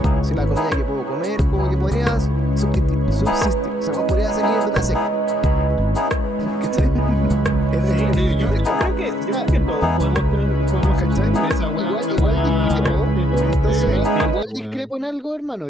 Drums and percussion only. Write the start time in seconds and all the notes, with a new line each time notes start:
0.04 kick, shaker
0.56 shaker
0.72 kick, cross-stick, shaker
1.24 shaker
1.39 kick, shaker
1.91 shaker
2.07 kick, cross-stick, shaker
2.59 shaker
2.74 kick, shaker
3.26 shaker
3.42 kick, cross-stick, shaker
3.94 shaker
4.09 kick, shaker
4.61 shaker
4.76 kick, cross-stick, shaker
5.28 shaker
5.44 kick, shaker
5.96 shaker
6.11 kick, cross-stick, shaker
6.63 shaker
6.78 kick, shaker
7.30 shaker
7.46 kick, cross-stick, shaker
7.98 shaker
8.13 kick, shaker
8.65 shaker
8.81 kick, cross-stick, shaker
9.33 shaker
9.48 kick, shaker
10.00 shaker
10.16 kick, cross-stick, shaker
10.68 shaker
10.83 kick, shaker
11.35 shaker
11.51 kick, cross-stick, shaker
12.03 shaker
12.18 kick, shaker
12.70 shaker
12.85 kick, cross-stick, shaker
13.37 shaker
13.53 kick, shaker
14.05 shaker
14.20 kick, cross-stick, shaker